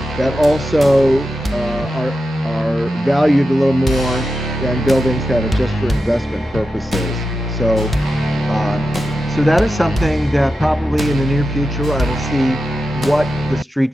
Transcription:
Already playing: fingered electric bass D1, distorted electric guitar D2
0.43 ride
0.81 snare, ride
1.45 fingered electric bass G#1, distorted electric guitar G#2, kick, ride
1.85 distorted electric guitar D#2
2.87 distorted electric guitar F2
3.87 fingered electric bass D1, distorted electric guitar D2, kick, crash
4.88 snare, crash
5.52 fingered electric bass G#1, distorted electric guitar G#2, kick
5.90 fingered electric bass D1, distorted electric guitar D2, kick, crash
6.54 fingered electric bass D1, distorted electric guitar D2
6.91 fingered electric bass A#1, distorted electric guitar A#2, snare, crash
7.76 snare
7.93 fingered electric bass D1, distorted electric guitar D2, kick, crash
8.94 snare, crash
9.58 fingered electric bass G#1, distorted electric guitar G#2, kick
9.96 fingered electric bass D1, distorted electric guitar D2, kick, crash
10.60 fingered electric bass D1, distorted electric guitar D2
10.98 fingered electric bass A#1, distorted electric guitar A#2, snare, crash
11.82 snare
11.99 fingered electric bass D1, distorted electric guitar D2, kick, crash
13.02 snare, crash

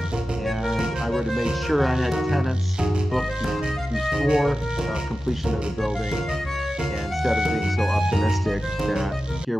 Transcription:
0.12 fingered electric bass A#1, upright piano C#4 F4 A#4, low conga, short guiro
0.28 upright piano C#4 F4 A#4, low conga, short guiro
0.45 fingered electric bass A#1, accordion C#5, high conga, long guiro
0.63 accordion A#4
0.78 upright piano C#4 F4 A#4, high conga, short guiro
0.95 fingered electric bass C#2, accordion C5, short guiro
1.12 fingered electric bass C#2, accordion C#5, high conga, long guiro
1.28 accordion C5
1.45 fingered electric bass C#2, upright piano C#4 F4 A#4, high conga, short guiro
1.62 accordion A#4, short guiro
1.78 fingered electric bass D#2, accordion F#4, high conga, long guiro
1.95 accordion F#4
2.12 upright piano D#4 F#4 A#4, high conga, short guiro
2.28 fingered electric bass F#2, short guiro
2.44 fingered electric bass F#2, high conga, long guiro
2.78 fingered electric bass F#2, upright piano D#4 F#4 G#4, high conga, low conga, short guiro
2.95 low conga, short guiro
3.11 fingered electric bass G#1, accordion D#5, high conga, long guiro
3.29 accordion C5
3.44 upright piano D#4 G#4 C5, high conga, short guiro
3.62 fingered electric bass C2, accordion D#5, short guiro
3.77 fingered electric bass C2, accordion F5, high conga, long guiro
3.94 accordion D#5
4.11 fingered electric bass C2, upright piano D#4 G#4 C5, high conga, short guiro
4.27 accordion C#5, short guiro
4.44 fingered electric bass A#1, accordion A#4, high conga, long guiro
4.61 accordion A#4, high conga
4.77 upright piano C#4 F4 A#4, high conga, short guiro
4.95 fingered electric bass C#2, short guiro
5.11 fingered electric bass C#2, high conga, long guiro
5.28 high conga
5.44 fingered electric bass C#2, upright piano C#4 F4 A#4, high conga, low conga, short guiro
5.62 short guiro
5.78 fingered electric bass A#1, accordion C#5, high conga, long guiro
5.95 accordion F5
6.11 upright piano C#4 F4 A#4, high conga, short guiro
6.28 fingered electric bass C#2, accordion D#5, short guiro
6.44 fingered electric bass C#2, accordion C#5, high conga, long guiro
6.78 fingered electric bass C#2, upright piano C#4 F4 A#4, accordion F5, high conga, short guiro
6.95 short guiro
7.11 fingered electric bass D#2, accordion F#5, high conga, long guiro
7.45 upright piano D#4 F#4 A#4, high conga, short guiro
7.62 fingered electric bass F#2, short guiro
7.78 fingered electric bass F#2, accordion G#5, high conga, long guiro
7.96 high conga
8.12 fingered electric bass F#2, upright piano D#4 F#4 A#4, accordion A#5, high conga, low conga, short guiro
8.29 low conga, short guiro
8.45 fingered electric bass G#1, accordion D#5, high conga, long guiro
8.62 accordion C5, high conga
8.78 upright piano D#4 G#4 C5, high conga, short guiro
8.94 fingered electric bass C2, accordion C#5, short guiro
9.12 fingered electric bass C2, accordion D#5, high conga, long guiro
9.28 accordion A#4, high conga

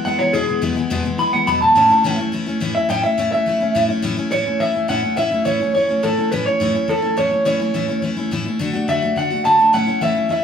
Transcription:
0.05 steel-string acoustic guitar E3 G#3 B3 E4, clean electric guitar F#5
0.19 steel-string acoustic guitar E3 G#3 B3 E4, clean electric guitar C#5
0.33 steel-string acoustic guitar E2 B2 E3 G#3 B3 E4, clean electric guitar G#4
0.47 steel-string acoustic guitar E3 G#3 B3 E4
0.61 steel-string acoustic guitar E2 B2 E3 G#3 B3 E4
0.76 steel-string acoustic guitar E3 G#3 B3 E4
0.90 steel-string acoustic guitar E2 B2 E3 G#3 B3 E4
1.04 steel-string acoustic guitar E3 G#3 B3 E4
1.18 steel-string acoustic guitar E3 G#3 B3 E4, clean electric guitar B5
1.33 steel-string acoustic guitar E3 G#3 B3 E4, clean electric guitar F#5
1.47 steel-string acoustic guitar E2 B2 E3 G#3 B3 E4, clean electric guitar B5
1.61 steel-string acoustic guitar E3 G#3 B3 E4, clean electric guitar A5
1.75 steel-string acoustic guitar A2 E3 A3 C#4 E4
1.90 steel-string acoustic guitar A3 C#4 E4
2.04 steel-string acoustic guitar A2 E3 A3 C#4 E4
2.18 steel-string acoustic guitar A3 C#4 E4
2.32 steel-string acoustic guitar E3 A3 C#4 E4
2.46 steel-string acoustic guitar A3 C#4 E4
2.60 steel-string acoustic guitar A2 E3 A3 C#4 E4
2.75 steel-string acoustic guitar A3 C#4 E4, clean electric guitar E5
2.89 steel-string acoustic guitar A2 E3 A3 C#4 E4, clean electric guitar G5
3.03 steel-string acoustic guitar A3 C#4 E4, clean electric guitar E5
3.17 steel-string acoustic guitar A2 E3 A3 C#4 E4
3.32 steel-string acoustic guitar A3 C#4 E4, clean electric guitar E5
3.46 steel-string acoustic guitar E3 A3 C#4 E4
3.60 steel-string acoustic guitar A3 C#4 E4
3.75 steel-string acoustic guitar A2 E3 A3 C#4 E4
3.88 steel-string acoustic guitar A3 C#4 E4
4.02 steel-string acoustic guitar A2 E3 A3 C#4 E4
4.17 steel-string acoustic guitar A3 C#4 E4
4.31 steel-string acoustic guitar A2 E3 A3 C#4 E4, clean electric guitar C#5
4.45 steel-string acoustic guitar A3 C#4 E4
4.60 steel-string acoustic guitar E3 A3 C#4 E4, clean electric guitar E5
4.74 steel-string acoustic guitar A3 C#4 E4
4.88 steel-string acoustic guitar A2 E3 A3 C#4 E4, clean electric guitar F#5
5.02 steel-string acoustic guitar A3 C#4 E4
5.17 steel-string acoustic guitar A2 E3 A3 C#4 E4, clean electric guitar E5
5.31 steel-string acoustic guitar A3 C#4 E4
5.45 steel-string acoustic guitar A2 E3 A3 C#4 E4, clean electric guitar C#5
5.60 steel-string acoustic guitar A3 C#4 E4
5.74 steel-string acoustic guitar E3 A3 C#4 E4, clean electric guitar C#5
5.89 steel-string acoustic guitar A3 C#4 E4
6.03 steel-string acoustic guitar A2 E3 A3 C#4 E4, clean electric guitar A4
6.17 steel-string acoustic guitar A3 C#4 E4
6.32 steel-string acoustic guitar A2 E3 A3 C#4 E4, clean electric guitar B4
6.46 steel-string acoustic guitar A3 C#4 E4, clean electric guitar C#5
6.60 steel-string acoustic guitar A2 E3 A3 C#4 E4
6.74 steel-string acoustic guitar A3 C#4 E4
6.88 steel-string acoustic guitar E3 A3 C#4 E4, clean electric guitar A4
7.02 steel-string acoustic guitar A3 C#4 E4
7.17 steel-string acoustic guitar A2 E3 A3 C#4 E4, clean electric guitar C#5
7.31 steel-string acoustic guitar A3 C#4 E4
7.45 steel-string acoustic guitar A2 E3 A3 C#4 E4, clean electric guitar C#5
7.59 steel-string acoustic guitar A3 C#4 E4
7.74 steel-string acoustic guitar A2 E3 A3 C#4 E4
7.88 steel-string acoustic guitar A3 C#4 E4
8.02 steel-string acoustic guitar E3 A3 C#4 E4
8.17 steel-string acoustic guitar A3 C#4 E4
8.31 steel-string acoustic guitar A2 E3 A3 C#4 E4
8.45 steel-string acoustic guitar A3 C#4 E4
8.59 steel-string acoustic guitar D3 A3 D4 F#4
8.73 steel-string acoustic guitar A3 D4 F#4
8.88 steel-string acoustic guitar D3 A3 D4 F#4, clean electric guitar E5
9.02 steel-string acoustic guitar A3 D4 F#4
9.16 steel-string acoustic guitar D3 A3 D4 F#4, clean electric guitar F#5
9.30 steel-string acoustic guitar A3 D4 F#4
9.45 steel-string acoustic guitar D3 A3 D4 F#4, clean electric guitar A5
9.59 steel-string acoustic guitar A3 D4 F#4
9.73 steel-string acoustic guitar A2 E3 A3 C#4 E4, clean electric guitar F#5
9.87 steel-string acoustic guitar A3 C#4 E4
10.01 steel-string acoustic guitar A2 E3 A3 C#4 E4, clean electric guitar E5
10.15 steel-string acoustic guitar A3 C#4 E4
10.29 steel-string acoustic guitar E3 A3 C#4 E4, clean electric guitar E5

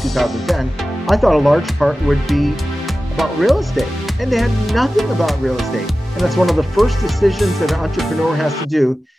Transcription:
Already playing: supersaw synth F3 A3 C4 G4
0.19 upright bass F2, synth pluck A3 C4 F4 G4
0.49 upright bass F1, kick, snare, clap
0.79 upright bass F2, synth pluck A3 C4 F4 G4
1.09 upright bass F1, kick
1.39 upright bass F2
1.69 upright bass E1, kick, snare, clap
1.99 upright bass D#1
2.29 upright bass E1, supersaw synth E3 G3, synth pluck G3 C4 E4 G4, kick, closed hi-hat
2.59 upright bass E2, closed hi-hat
2.89 upright bass E1, synth pluck G3 C4 E4 G4, kick, snare, clap, closed hi-hat
3.19 upright bass E2, synth pluck G3 C4 E4 A#4, closed hi-hat
3.49 upright bass E1, kick, closed hi-hat
3.79 upright bass E2, closed hi-hat
4.09 upright bass G1, kick, snare, clap, closed hi-hat
4.39 upright bass G#1, closed hi-hat
4.69 upright bass A1, supersaw synth E3 C4 A4, synth pluck A3 C4 E4 G4, kick, closed hi-hat
4.99 upright bass A2, synth pluck A3 C4 E4 G4, closed hi-hat
5.29 upright bass A1, kick, snare, clap, closed hi-hat
5.59 upright bass A2, synth pluck A3 C4 E4 G4, closed hi-hat
5.89 upright bass A1, kick, closed hi-hat
6.19 upright bass A2, closed hi-hat
6.49 upright bass F1, kick, snare, clap, closed hi-hat
6.79 upright bass F#1, closed hi-hat
7.09 upright bass G1, synth pluck A#3 D4 G4 A4, kick, closed hi-hat
7.39 upright bass G2, open hi-hat
7.69 upright bass G1, synth pluck A#3 D4 G4 A4, kick, snare, clap, closed hi-hat
7.99 upright bass G2, synth pluck A#3 D4 G4 A4, open hi-hat
8.29 reverse cymbal

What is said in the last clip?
2010 I thought a large part would be about real estate. And they had nothing about real estate. And that's one of the first decisions that an entrepreneur has to do.